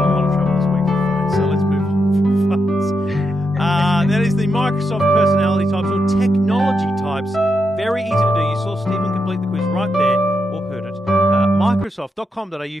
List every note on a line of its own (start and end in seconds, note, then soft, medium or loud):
0.00 1.36 D2 medium
0.00 1.36 F#3 soft
0.00 0.86 D4 soft
0.00 3.54 D5 medium
0.00 0.20 E5 medium
0.46 1.36 A3 soft
0.87 2.67 D4 soft
0.87 1.36 A4 medium
1.32 4.98 G2 soft
1.32 5.22 G4 medium
1.79 3.57 G3 soft
2.24 4.03 B3 soft
2.68 4.52 D4 soft
3.13 5.04 D3 soft
3.58 5.81 G3 soft
4.04 5.82 B3 soft
4.53 5.83 D4 soft
4.99 8.14 G2 medium
4.99 8.09 D5 medium
5.83 8.14 G3 soft
5.83 8.14 B3 soft
5.83 8.85 D4 soft
6.51 6.63 A5 medium
6.59 8.14 G5 medium
7.34 8.63 E5 medium
8.10 11.10 A2 soft
8.10 9.93 D5 medium
8.85 11.10 F#3 soft
8.85 11.10 C4 soft
8.85 11.80 D4 soft
9.59 11.10 C5 medium
9.94 11.06 D5 medium
11.07 11.84 G2 medium
11.07 11.84 D5 medium
11.81 11.84 G3 soft
11.81 11.84 B3 soft